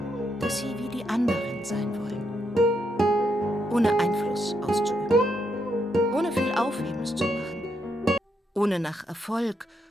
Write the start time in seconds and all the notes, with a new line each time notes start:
Already playing: C#3 C5
0.00 C#2
0.19 G#3 A#4
0.40 C3 C#5
0.63 G#3
1.05 F4
1.28 G#3 C#5
1.70 G#2 G#3
1.91 G#3
2.11 C3
2.33 G#3
2.55 C4 A#4
2.76 F4
2.97 G#3 G#4
3.19 C4
3.41 G#1 G#2
3.62 G#3
3.83 C4 G#4
4.05 G#3
4.26 C4
4.47 F4
4.67 G#3 G#4
4.89 C4
5.10 G#2 G#3 C5
5.31 G#3
5.53 C4
5.73 G#3 A#4
5.94 C4 A#4
6.16 F4
6.36 G#3 C5
6.58 C4
6.78 D#2 D#3
6.99 A#3
7.19 F#4 C#5
7.41 A#3
7.63 F#4
7.83 A#3
8.03 F#4
8.07 C#5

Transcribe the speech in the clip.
dass sie wie die anderen sein wollen. Ohne Einfluss auszuüben, ohne viel Aufhebens zu machen, ohne nach Erfolg